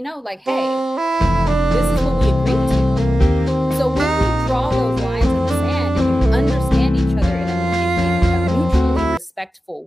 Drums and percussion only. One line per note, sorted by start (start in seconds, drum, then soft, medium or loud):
1.21 kick medium
1.21 cross-stick medium
1.21 snare soft
1.45 snare soft
1.70 snare soft
1.96 kick soft
1.96 cross-stick medium
1.96 snare soft
2.21 kick medium
2.21 snare soft
2.46 snare soft
2.71 cross-stick medium
2.71 snare soft
2.96 kick soft
2.96 snare soft
3.21 kick medium
3.21 snare soft
3.46 snare soft
3.71 cross-stick medium
3.71 snare soft
3.96 kick soft
3.96 snare soft
4.21 kick medium
4.21 cross-stick medium
4.21 snare soft
4.46 snare soft
4.71 snare soft
4.96 kick soft
4.96 snare soft
5.21 kick medium
5.21 cross-stick medium
5.21 snare soft
5.47 snare soft
5.71 snare soft
5.96 kick soft
5.96 cross-stick medium
5.96 snare soft
6.21 kick medium
6.21 snare soft
6.47 snare soft
6.72 cross-stick medium
6.72 snare soft
6.97 kick soft
6.97 snare soft
7.22 kick medium
7.22 snare soft
7.47 snare soft
7.72 cross-stick medium
7.72 snare soft
7.97 kick soft
7.97 snare soft
8.22 kick medium
8.22 cross-stick medium
8.22 snare soft
8.47 snare soft
8.73 snare soft
8.97 kick soft
8.97 snare soft